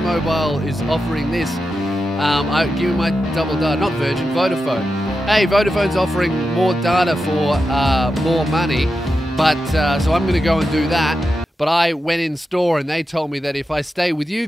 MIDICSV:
0, 0, Header, 1, 4, 480
1, 0, Start_track
1, 0, Tempo, 612870
1, 154, Time_signature, 4, 2, 24, 8
1, 8960, End_track
2, 0, Start_track
2, 0, Title_t, "Distorted electric guitar"
2, 0, Program_c, 0, 30
2, 0, Note_on_c, 0, 50, 89
2, 0, Note_on_c, 0, 57, 95
2, 0, Note_on_c, 0, 62, 97
2, 137, Note_off_c, 0, 50, 0
2, 140, Note_on_c, 0, 43, 95
2, 146, Note_off_c, 0, 57, 0
2, 146, Note_on_c, 0, 50, 101
2, 149, Note_off_c, 0, 62, 0
2, 153, Note_on_c, 0, 55, 104
2, 377, Note_off_c, 0, 43, 0
2, 382, Note_off_c, 0, 50, 0
2, 385, Note_off_c, 0, 55, 0
2, 386, Note_on_c, 0, 43, 66
2, 390, Note_on_c, 0, 50, 75
2, 581, Note_off_c, 0, 43, 0
2, 583, Note_off_c, 0, 50, 0
2, 616, Note_on_c, 0, 46, 91
2, 625, Note_on_c, 0, 53, 104
2, 633, Note_on_c, 0, 58, 112
2, 1092, Note_off_c, 0, 53, 0
2, 1096, Note_off_c, 0, 46, 0
2, 1101, Note_on_c, 0, 53, 94
2, 1104, Note_off_c, 0, 58, 0
2, 1110, Note_on_c, 0, 60, 89
2, 1121, Note_on_c, 0, 65, 102
2, 1335, Note_off_c, 0, 60, 0
2, 1338, Note_off_c, 0, 53, 0
2, 1338, Note_on_c, 0, 55, 98
2, 1344, Note_off_c, 0, 65, 0
2, 1347, Note_on_c, 0, 62, 105
2, 1354, Note_on_c, 0, 67, 92
2, 1815, Note_on_c, 0, 50, 100
2, 1816, Note_off_c, 0, 55, 0
2, 1820, Note_off_c, 0, 62, 0
2, 1824, Note_off_c, 0, 67, 0
2, 1825, Note_on_c, 0, 57, 108
2, 1830, Note_on_c, 0, 62, 100
2, 2054, Note_off_c, 0, 50, 0
2, 2059, Note_off_c, 0, 57, 0
2, 2061, Note_on_c, 0, 48, 97
2, 2062, Note_off_c, 0, 62, 0
2, 2064, Note_on_c, 0, 55, 104
2, 2071, Note_on_c, 0, 60, 98
2, 2291, Note_off_c, 0, 48, 0
2, 2298, Note_off_c, 0, 55, 0
2, 2301, Note_on_c, 0, 48, 57
2, 2302, Note_off_c, 0, 60, 0
2, 2308, Note_on_c, 0, 55, 77
2, 2496, Note_off_c, 0, 48, 0
2, 2500, Note_off_c, 0, 55, 0
2, 2535, Note_on_c, 0, 51, 90
2, 2540, Note_on_c, 0, 58, 98
2, 2545, Note_on_c, 0, 63, 92
2, 2997, Note_off_c, 0, 58, 0
2, 3006, Note_on_c, 0, 58, 84
2, 3010, Note_off_c, 0, 63, 0
2, 3013, Note_on_c, 0, 65, 95
2, 3014, Note_off_c, 0, 51, 0
2, 3017, Note_on_c, 0, 70, 110
2, 3244, Note_off_c, 0, 58, 0
2, 3247, Note_on_c, 0, 60, 89
2, 3253, Note_off_c, 0, 65, 0
2, 3255, Note_off_c, 0, 70, 0
2, 3258, Note_on_c, 0, 67, 105
2, 3261, Note_on_c, 0, 72, 111
2, 3724, Note_off_c, 0, 60, 0
2, 3727, Note_on_c, 0, 55, 81
2, 3731, Note_off_c, 0, 67, 0
2, 3734, Note_on_c, 0, 62, 102
2, 3737, Note_off_c, 0, 72, 0
2, 3743, Note_on_c, 0, 67, 107
2, 3963, Note_off_c, 0, 55, 0
2, 3964, Note_on_c, 0, 48, 85
2, 3973, Note_off_c, 0, 62, 0
2, 3973, Note_on_c, 0, 55, 93
2, 3978, Note_off_c, 0, 67, 0
2, 3980, Note_on_c, 0, 60, 96
2, 4199, Note_off_c, 0, 48, 0
2, 4204, Note_off_c, 0, 55, 0
2, 4208, Note_on_c, 0, 48, 69
2, 4213, Note_on_c, 0, 55, 75
2, 4216, Note_off_c, 0, 60, 0
2, 4410, Note_off_c, 0, 48, 0
2, 4412, Note_off_c, 0, 55, 0
2, 4445, Note_on_c, 0, 51, 86
2, 4452, Note_on_c, 0, 58, 89
2, 4462, Note_on_c, 0, 63, 109
2, 4925, Note_off_c, 0, 58, 0
2, 4929, Note_off_c, 0, 51, 0
2, 4934, Note_on_c, 0, 58, 85
2, 4938, Note_off_c, 0, 63, 0
2, 4943, Note_on_c, 0, 65, 88
2, 4946, Note_on_c, 0, 70, 85
2, 5409, Note_on_c, 0, 53, 79
2, 5414, Note_off_c, 0, 58, 0
2, 5414, Note_off_c, 0, 65, 0
2, 5417, Note_on_c, 0, 60, 97
2, 5420, Note_off_c, 0, 70, 0
2, 5424, Note_on_c, 0, 65, 90
2, 5652, Note_off_c, 0, 53, 0
2, 5652, Note_off_c, 0, 60, 0
2, 5655, Note_on_c, 0, 55, 95
2, 5659, Note_off_c, 0, 65, 0
2, 5668, Note_on_c, 0, 62, 98
2, 5670, Note_on_c, 0, 67, 102
2, 5889, Note_off_c, 0, 55, 0
2, 5889, Note_on_c, 0, 48, 86
2, 5898, Note_on_c, 0, 55, 102
2, 5901, Note_off_c, 0, 62, 0
2, 5903, Note_off_c, 0, 67, 0
2, 5904, Note_on_c, 0, 60, 102
2, 6129, Note_off_c, 0, 48, 0
2, 6134, Note_off_c, 0, 55, 0
2, 6138, Note_on_c, 0, 48, 67
2, 6140, Note_off_c, 0, 60, 0
2, 6143, Note_on_c, 0, 55, 75
2, 6336, Note_off_c, 0, 48, 0
2, 6339, Note_off_c, 0, 55, 0
2, 6373, Note_on_c, 0, 51, 96
2, 6381, Note_on_c, 0, 58, 91
2, 6389, Note_on_c, 0, 63, 93
2, 6844, Note_off_c, 0, 58, 0
2, 6854, Note_on_c, 0, 58, 86
2, 6855, Note_off_c, 0, 51, 0
2, 6861, Note_off_c, 0, 63, 0
2, 6864, Note_on_c, 0, 65, 84
2, 6869, Note_on_c, 0, 70, 94
2, 7089, Note_off_c, 0, 58, 0
2, 7092, Note_on_c, 0, 60, 90
2, 7098, Note_off_c, 0, 65, 0
2, 7101, Note_on_c, 0, 67, 98
2, 7104, Note_off_c, 0, 70, 0
2, 7108, Note_on_c, 0, 72, 110
2, 7573, Note_off_c, 0, 60, 0
2, 7576, Note_on_c, 0, 55, 95
2, 7578, Note_off_c, 0, 67, 0
2, 7584, Note_off_c, 0, 72, 0
2, 7584, Note_on_c, 0, 62, 104
2, 7587, Note_on_c, 0, 67, 96
2, 7810, Note_off_c, 0, 55, 0
2, 7814, Note_on_c, 0, 48, 88
2, 7820, Note_on_c, 0, 55, 83
2, 7822, Note_off_c, 0, 62, 0
2, 7823, Note_off_c, 0, 67, 0
2, 7828, Note_on_c, 0, 60, 100
2, 8053, Note_off_c, 0, 48, 0
2, 8060, Note_off_c, 0, 55, 0
2, 8062, Note_on_c, 0, 48, 67
2, 8064, Note_off_c, 0, 60, 0
2, 8068, Note_on_c, 0, 55, 73
2, 8261, Note_off_c, 0, 48, 0
2, 8263, Note_off_c, 0, 55, 0
2, 8304, Note_on_c, 0, 51, 91
2, 8309, Note_on_c, 0, 58, 98
2, 8319, Note_on_c, 0, 63, 109
2, 8767, Note_off_c, 0, 58, 0
2, 8776, Note_on_c, 0, 58, 89
2, 8779, Note_off_c, 0, 63, 0
2, 8782, Note_on_c, 0, 65, 86
2, 8784, Note_off_c, 0, 51, 0
2, 8792, Note_on_c, 0, 70, 89
2, 8960, Note_off_c, 0, 58, 0
2, 8960, Note_off_c, 0, 65, 0
2, 8960, Note_off_c, 0, 70, 0
2, 8960, End_track
3, 0, Start_track
3, 0, Title_t, "Picked electric bass"
3, 0, Program_c, 1, 34
3, 0, Note_on_c, 1, 38, 96
3, 131, Note_off_c, 1, 38, 0
3, 145, Note_on_c, 1, 31, 89
3, 372, Note_off_c, 1, 31, 0
3, 388, Note_on_c, 1, 31, 72
3, 613, Note_off_c, 1, 31, 0
3, 621, Note_on_c, 1, 34, 86
3, 1074, Note_off_c, 1, 34, 0
3, 1111, Note_on_c, 1, 41, 93
3, 1333, Note_off_c, 1, 41, 0
3, 1341, Note_on_c, 1, 43, 89
3, 1793, Note_off_c, 1, 43, 0
3, 1827, Note_on_c, 1, 38, 93
3, 2051, Note_off_c, 1, 38, 0
3, 2058, Note_on_c, 1, 36, 94
3, 2286, Note_off_c, 1, 36, 0
3, 2304, Note_on_c, 1, 36, 77
3, 2526, Note_off_c, 1, 36, 0
3, 2531, Note_on_c, 1, 39, 86
3, 2988, Note_off_c, 1, 39, 0
3, 3018, Note_on_c, 1, 46, 94
3, 3246, Note_off_c, 1, 46, 0
3, 3257, Note_on_c, 1, 48, 90
3, 3711, Note_off_c, 1, 48, 0
3, 3736, Note_on_c, 1, 43, 93
3, 3965, Note_off_c, 1, 43, 0
3, 3980, Note_on_c, 1, 36, 90
3, 4203, Note_off_c, 1, 36, 0
3, 4208, Note_on_c, 1, 36, 74
3, 4440, Note_off_c, 1, 36, 0
3, 4452, Note_on_c, 1, 39, 79
3, 4909, Note_off_c, 1, 39, 0
3, 4933, Note_on_c, 1, 46, 91
3, 5390, Note_off_c, 1, 46, 0
3, 5421, Note_on_c, 1, 41, 87
3, 5648, Note_off_c, 1, 41, 0
3, 5662, Note_on_c, 1, 43, 86
3, 5889, Note_off_c, 1, 43, 0
3, 5902, Note_on_c, 1, 36, 89
3, 6129, Note_off_c, 1, 36, 0
3, 6147, Note_on_c, 1, 36, 80
3, 6372, Note_off_c, 1, 36, 0
3, 6377, Note_on_c, 1, 39, 77
3, 6833, Note_off_c, 1, 39, 0
3, 6865, Note_on_c, 1, 46, 99
3, 7091, Note_off_c, 1, 46, 0
3, 7102, Note_on_c, 1, 48, 85
3, 7557, Note_off_c, 1, 48, 0
3, 7587, Note_on_c, 1, 43, 88
3, 7814, Note_off_c, 1, 43, 0
3, 7832, Note_on_c, 1, 36, 92
3, 8056, Note_off_c, 1, 36, 0
3, 8070, Note_on_c, 1, 36, 81
3, 8296, Note_off_c, 1, 36, 0
3, 8302, Note_on_c, 1, 39, 81
3, 8758, Note_off_c, 1, 39, 0
3, 8795, Note_on_c, 1, 46, 86
3, 8960, Note_off_c, 1, 46, 0
3, 8960, End_track
4, 0, Start_track
4, 0, Title_t, "Drums"
4, 5903, Note_on_c, 9, 54, 78
4, 5907, Note_on_c, 9, 36, 105
4, 5908, Note_on_c, 9, 51, 88
4, 5981, Note_off_c, 9, 54, 0
4, 5985, Note_off_c, 9, 36, 0
4, 5986, Note_off_c, 9, 51, 0
4, 6149, Note_on_c, 9, 36, 80
4, 6149, Note_on_c, 9, 51, 66
4, 6150, Note_on_c, 9, 54, 74
4, 6227, Note_off_c, 9, 36, 0
4, 6228, Note_off_c, 9, 51, 0
4, 6228, Note_off_c, 9, 54, 0
4, 6390, Note_on_c, 9, 54, 106
4, 6393, Note_on_c, 9, 51, 97
4, 6398, Note_on_c, 9, 38, 118
4, 6468, Note_off_c, 9, 54, 0
4, 6472, Note_off_c, 9, 51, 0
4, 6476, Note_off_c, 9, 38, 0
4, 6628, Note_on_c, 9, 51, 73
4, 6632, Note_on_c, 9, 54, 72
4, 6707, Note_off_c, 9, 51, 0
4, 6710, Note_off_c, 9, 54, 0
4, 6865, Note_on_c, 9, 54, 29
4, 6867, Note_on_c, 9, 51, 96
4, 6868, Note_on_c, 9, 36, 108
4, 6943, Note_off_c, 9, 54, 0
4, 6945, Note_off_c, 9, 51, 0
4, 6947, Note_off_c, 9, 36, 0
4, 7103, Note_on_c, 9, 54, 30
4, 7104, Note_on_c, 9, 51, 74
4, 7107, Note_on_c, 9, 36, 98
4, 7181, Note_off_c, 9, 54, 0
4, 7182, Note_off_c, 9, 51, 0
4, 7185, Note_off_c, 9, 36, 0
4, 7342, Note_on_c, 9, 54, 92
4, 7349, Note_on_c, 9, 51, 100
4, 7353, Note_on_c, 9, 38, 93
4, 7420, Note_off_c, 9, 54, 0
4, 7427, Note_off_c, 9, 51, 0
4, 7432, Note_off_c, 9, 38, 0
4, 7581, Note_on_c, 9, 54, 86
4, 7588, Note_on_c, 9, 51, 68
4, 7589, Note_on_c, 9, 36, 74
4, 7659, Note_off_c, 9, 54, 0
4, 7667, Note_off_c, 9, 36, 0
4, 7667, Note_off_c, 9, 51, 0
4, 7830, Note_on_c, 9, 51, 99
4, 7831, Note_on_c, 9, 36, 111
4, 7831, Note_on_c, 9, 54, 77
4, 7909, Note_off_c, 9, 36, 0
4, 7909, Note_off_c, 9, 51, 0
4, 7909, Note_off_c, 9, 54, 0
4, 8072, Note_on_c, 9, 36, 76
4, 8073, Note_on_c, 9, 51, 65
4, 8077, Note_on_c, 9, 54, 78
4, 8150, Note_off_c, 9, 36, 0
4, 8151, Note_off_c, 9, 51, 0
4, 8156, Note_off_c, 9, 54, 0
4, 8311, Note_on_c, 9, 51, 100
4, 8315, Note_on_c, 9, 54, 100
4, 8316, Note_on_c, 9, 38, 126
4, 8389, Note_off_c, 9, 51, 0
4, 8393, Note_off_c, 9, 54, 0
4, 8394, Note_off_c, 9, 38, 0
4, 8551, Note_on_c, 9, 51, 77
4, 8554, Note_on_c, 9, 54, 71
4, 8629, Note_off_c, 9, 51, 0
4, 8632, Note_off_c, 9, 54, 0
4, 8791, Note_on_c, 9, 51, 86
4, 8794, Note_on_c, 9, 36, 111
4, 8795, Note_on_c, 9, 54, 28
4, 8869, Note_off_c, 9, 51, 0
4, 8872, Note_off_c, 9, 36, 0
4, 8873, Note_off_c, 9, 54, 0
4, 8960, End_track
0, 0, End_of_file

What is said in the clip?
Mobile is offering this. Um, I give me my double data, not Virgin, Vodafone. Hey, Vodafone's offering more data for uh, more money, but uh, so I'm going to go and do that. But I went in store and they told me that if I stay with you